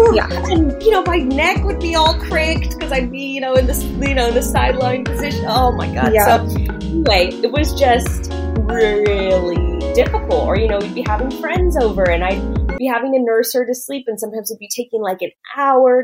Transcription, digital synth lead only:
4.69 C#5
5.06 A#4
5.31 A#4
5.56 G#4
8.69 F#5
9.06 D#5
9.31 B4
9.44 B4
9.81 C#5
12.69 C#5

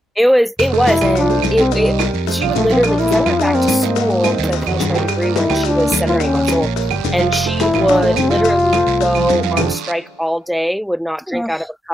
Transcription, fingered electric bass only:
0.59 F1
1.01 C2
1.43 C2
2.13 F2
2.42 C2
2.55 A#1
3.26 F2
3.68 G#2
4.39 D#2
4.66 F2
4.80 G2
5.49 D2
5.92 D#2
6.62 A#1
6.90 G1
7.04 F1
7.74 A1
8.16 F1
8.87 C2
9.29 F2
9.56 F1

